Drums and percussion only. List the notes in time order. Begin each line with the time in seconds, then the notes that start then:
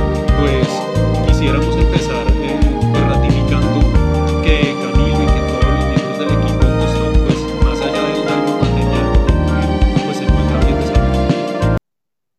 0.15 closed hi-hat
0.28 kick, closed hi-hat
0.47 closed hi-hat
0.63 snare
0.81 closed hi-hat
0.95 closed hi-hat
1.14 closed hi-hat
1.28 kick, closed hi-hat
1.47 closed hi-hat
1.62 closed hi-hat
1.81 kick, closed hi-hat
1.96 snare
2.14 closed hi-hat
2.29 kick, closed hi-hat
2.48 closed hi-hat
2.62 kick, closed hi-hat
2.81 closed hi-hat
2.95 snare, closed hi-hat
3.14 closed hi-hat
3.29 snare
3.48 closed hi-hat
3.62 closed hi-hat
3.81 kick, closed hi-hat
3.95 kick, closed hi-hat
4.14 closed hi-hat
4.29 closed hi-hat
4.48 kick, closed hi-hat
4.63 snare
4.81 closed hi-hat
4.95 kick, closed hi-hat
5.15 closed hi-hat
5.28 kick, closed hi-hat
5.48 closed hi-hat
5.62 kick, closed hi-hat
5.81 closed hi-hat
5.96 snare
6.15 closed hi-hat
6.29 closed hi-hat
6.48 closed hi-hat
6.62 kick, closed hi-hat
6.81 closed hi-hat
6.95 closed hi-hat
7.14 kick, closed hi-hat
7.29 snare
7.48 closed hi-hat
7.62 kick, closed hi-hat
7.82 closed hi-hat
7.95 closed hi-hat
8.15 closed hi-hat
8.28 snare, closed hi-hat
8.47 closed hi-hat
8.63 snare
8.81 closed hi-hat
8.95 closed hi-hat
9.15 kick, closed hi-hat
9.29 kick, closed hi-hat
9.48 closed hi-hat
9.62 closed hi-hat
9.81 kick, closed hi-hat
9.96 snare
10.15 closed hi-hat
10.28 kick, open hi-hat
10.48 closed hi-hat
10.62 kick, closed hi-hat
10.81 closed hi-hat
10.95 kick, closed hi-hat
11.14 closed hi-hat
11.29 snare
11.48 closed hi-hat
11.62 closed hi-hat